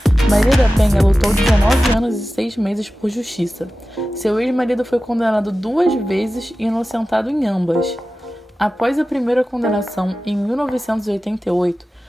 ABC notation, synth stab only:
X:1
M:4/4
L:1/16
Q:"Swing 16ths" 1/4=127
K:Fm
V:1 name="Synth stab"
z [B,EB] z8 z [B,EB]4- [B,EB] | z [CFA] z12 z2 | z [CFB] z12 z2 | z [CFA] z12 z2 |
z [CFB] z12 z2 | z [B,EA] z12 z2 |]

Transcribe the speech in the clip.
Maria da Penha lutou 19 anos e 6 meses por justiça. Seu ex-marido foi condenado duas vezes e inocentado em ambas. Após a primeira condenação, em 1988,